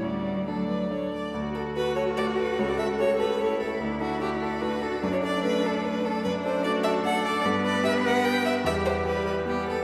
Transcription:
X:1
M:3/4
L:1/16
Q:1/4=148
K:D
V:1 name="Violin"
F4 A2 B2 c2 d2 | z2 A2 B2 c2 d2 B2 | c d e2 c2 B2 c2 A2 | z2 F2 G2 A2 B2 A2 |
B c d2 B2 A2 B2 A2 | [K:G] B2 c2 d2 e2 f2 d2 | z2 d2 e2 f2 g2 e2 | e2 c2 B2 B2 G2 A2 |]
V:2 name="Grand piano"
D,,4 [A,Dd]4 [A,Dd]4 | D,,2 A2 F2 A2 A,2 A2 | C,,2 A2 G2 A2 A,2 A2 | D,,2 A2 F2 A2 A,2 A2 |
F,,2 A2 A,2 A2 A,2 A2 | [K:G] F,,2 A2 A,2 A2 A,2 A2 | G,,2 B2 G2 B2 B,2 B2 | E,,2 B2 G2 B2 B,2 B2 |]
V:3 name="Cello"
G,4 F,6 z2 | F12- | F8 E4- | E8 F4 |
D12 | [K:G] D4 F4 A4 | B12 | G8 B,4 |]
V:4 name="Viola"
d4 d6 z2 | F12 | A12 | D12- |
D12 | [K:G] D12 | B,12 | G,4 G,4 G,4 |]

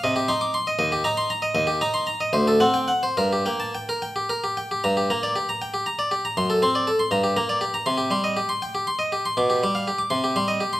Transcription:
X:1
M:6/8
L:1/16
Q:3/8=79
K:Eb
V:1 name="Harpsichord"
e G c' d' c' e e G b c' b e | [K:Gm] e G b c' b e c A ^f g f c | B G g a g B g G B G g G | b G b d G b g G b d G b |
c' A c' d A c' b G b d G b | c' G c' e G c' g G c' e G c' | d' G d' f G d' c' G c' e G c' |]
V:2 name="Harpsichord" clef=bass
C,2 E2 z2 E,,2 E2 z2 | [K:Gm] E,,2 E2 z2 D,,2 C2 z2 | G,,2 B,2 z8 | G,,2 B,2 z8 |
^F,,2 C2 z2 G,,2 B,2 z2 | C,2 G,2 z8 | =B,,2 G,2 z2 C,2 G,2 z2 |]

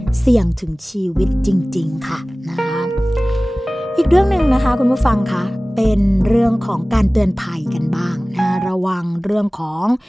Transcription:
X:1
M:4/4
L:1/16
Q:"Swing 16ths" 1/4=83
K:Ab
V:1 name="Reed electric piano"
z12 z2 B2- | B c3 e4 e6 z2 | z12 z2 a2 |]
V:2 name="Reed electric piano" clef=bass
z6 [D,A,C]8- [D,A,C]2 | z6 [C,G,B,]2 z4 [C,G,B,]2 z2 | z2 [C,G,B,]6 z2 [C,G,B,]2 z4 |]
V:3 name="Fingered electric bass" clef=bass
B,,,3 z3 G,,,2 z8 | A,,,3 z3 C,,2 A,,,2 z B,,, z4 | A,,,3 z3 C,,2 z8 |]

